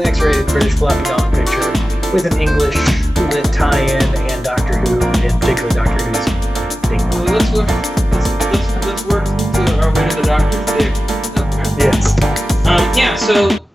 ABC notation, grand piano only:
X:1
M:4/4
L:1/16
Q:"Swing 16ths" 1/4=106
K:Gdor
V:1 name="Grand piano"
[F,CDEA]3 [F,CDEc] z2 [F,CDEA]3 [F,CDEA]2 [F,CDEA]3 [F,CDEA] z | [F,CDEA]3 [F,CDEc] z2 [F,CDEA]3 [F,CDEA] [F,CDEA]3 [F,CDEA]2 z | [B,CDFA]3 [B,CDFB] z2 [B,CDFA]3 [B,CDFA]2 [B,CDFA]3 [B,CDFA] z | [B,CDFA]3 [B,CDFB] z2 [B,CDFA]3 [B,CDFA]2 [B,CDFA]3 [G,B,DFA] z |
[G,B,DFA]3 [G,B,DFB] z2 [G,B,DFA]3 [G,B,DFA]2 [G,B,DFA]3 [G,B,DFA] z | [G,B,DFA]3 [G,B,DFB] z2 [G,B,DFA]3 [G,B,DFA] [G,B,DFA]3 [G,B,DFA]2 z |]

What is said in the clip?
X-rated British floppy dong picture with an English lit tie-in and Doctor Who, and particularly Doctor Who's ding dong. well, let's work. Let's let's let's work to our way to the doctor's dick. There. Yes. Um, yeah. So,